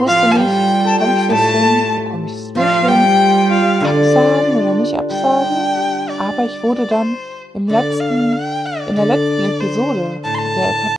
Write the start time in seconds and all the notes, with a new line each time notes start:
Already playing: A2 G4 A4 C5
0.06 F3 F4 F5
0.32 G3 A5
0.37 G3 G4 G5
0.85 A4 A5
1.00 G3 G5
1.30 A2 A3 A4 A5
2.55 F3 F4 F5
2.64 D5
2.70 F5
2.88 G3 G4 G5
3.37 G5
3.50 F4 F5
3.80 D3 D4 D5
3.85 D4 D5
3.96 D4
4.04 D4
4.12 D4
4.18 D4
4.27 D4
4.34 D4
4.41 D4
4.49 D4
4.56 D4
4.64 D4
5.10 G3 G5
5.45 D4
5.77 G4
6.10 D5
6.75 D5
6.91 C5
7.69 D3 D5
8.00 F5
8.33 G5
8.66 D5
8.96 D3 D5
9.60 C5
10.24 A2 A5
10.35 A5 C6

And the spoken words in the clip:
wusste nicht, bekomme ich das hin, bekomme ich es nicht hin, absagen oder nicht absagen. Aber ich wurde dann im letzten, in der letzten Episode der Eckhard